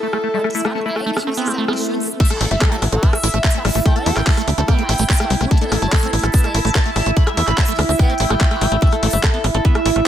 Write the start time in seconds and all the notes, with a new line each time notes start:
Already playing: E4 A4 E5
0.03 A3
0.13 A3, cross-stick
0.24 A3
0.34 G3
0.44 A3, cross-stick
0.55 A3 E4
0.65 A3, cross-stick
0.75 A3
0.86 A3 E4
0.96 A3, cross-stick
1.06 A3
1.17 B3, cross-stick
1.27 A3 C4
1.37 B3 C4, swell
1.48 A3, cross-stick
1.58 A3
1.68 B3, cross-stick
2.20 A3 E4 E5, kick, closed hi-hat, crash
2.30 A3 A4, cross-stick, closed hi-hat
2.41 A1 A3 A4, open hi-hat
2.51 G1 A3 E5, closed hi-hat
2.61 A3 A4, kick, cross-stick, clap, closed hi-hat
2.72 A3 A4, closed hi-hat
2.82 A1 B3, cross-stick, open hi-hat
2.92 A1 C4 A4, closed hi-hat
3.03 B3 E5, kick, closed hi-hat
3.13 A3, cross-stick, closed hi-hat
3.23 A1 E4, open hi-hat
3.34 A1 A3, cross-stick, closed hi-hat
3.44 A3, kick, clap, closed hi-hat
3.54 A3, closed hi-hat
3.65 A1 G3, cross-stick, open hi-hat
3.75 A1 A3, closed hi-hat
3.86 A3 G5, kick, cross-stick, closed hi-hat
3.96 A3 A4, closed hi-hat
4.06 E2 A3 A4, open hi-hat
4.17 A1 A3 G5, cross-stick, clap, closed hi-hat
4.27 A3 A4, kick, clap, closed hi-hat
4.37 A3 A4, cross-stick, closed hi-hat
4.48 D2 B3, open hi-hat
4.58 D2 C4 A4, closed hi-hat
4.68 B3 G5, kick, cross-stick, closed hi-hat
4.79 A3, closed hi-hat
4.89 A1 E4, cross-stick, open hi-hat
4.99 A1 A3, closed hi-hat
5.10 A3, kick, clap, closed hi-hat
5.20 A3, cross-stick, closed hi-hat
5.30 C2 G3, open hi-hat
5.41 C2 A3, cross-stick, closed hi-hat
5.51 A3 A5, kick, closed hi-hat
5.61 A3 A4, closed hi-hat
5.72 A1 A3 A4, cross-stick, open hi-hat
5.82 G1 A3 A5, closed hi-hat
5.92 A3 A4, kick, cross-stick, clap, closed hi-hat
6.03 A3 A4, closed hi-hat
6.13 A1 B3, open hi-hat
6.23 A1 C4 A4, cross-stick, closed hi-hat
6.34 B3 A5, kick, closed hi-hat
6.44 A3, cross-stick, closed hi-hat
6.54 A1 E4, open hi-hat
6.65 A1 A3, closed hi-hat
6.75 A3, kick, cross-stick, clap, closed hi-hat
6.86 A3, closed hi-hat
6.96 A1 G3, cross-stick, open hi-hat
7.06 A1 A3, closed hi-hat
7.17 A3 B5, kick, closed hi-hat
7.27 A3 E5, cross-stick, closed hi-hat
7.37 E2 A3 E5, open hi-hat
7.48 A1 A3 B5, cross-stick, clap, closed hi-hat
7.58 A3 E5, kick, clap, closed hi-hat
7.68 A3 E5, closed hi-hat
7.79 D2 B3, cross-stick, open hi-hat
7.89 D2 C4 E5, closed hi-hat
7.99 B3 G5, kick, cross-stick, closed hi-hat
8.10 A3, closed hi-hat
8.20 A1 E4, open hi-hat
8.30 A1 A3, cross-stick, closed hi-hat
8.41 A3, kick, clap, closed hi-hat
8.51 A3, cross-stick, closed hi-hat
8.61 A1 G3, open hi-hat
8.72 A1 A3, closed hi-hat
8.82 A3 E5, kick, closed hi-hat
8.92 A3 A4, cross-stick, closed hi-hat
9.03 A1 A3 A4, open hi-hat
9.13 G1 A3 E5, closed hi-hat
9.23 A3 A4, kick, cross-stick, clap, closed hi-hat
9.34 B3 A4, closed hi-hat
9.44 A1 B3, cross-stick, open hi-hat
9.54 A1 C4 A4, closed hi-hat
9.65 B3 E5, kick, closed hi-hat
9.75 A3, cross-stick, closed hi-hat
9.86 A1 E4, open hi-hat
9.96 A1 A3, cross-stick, closed hi-hat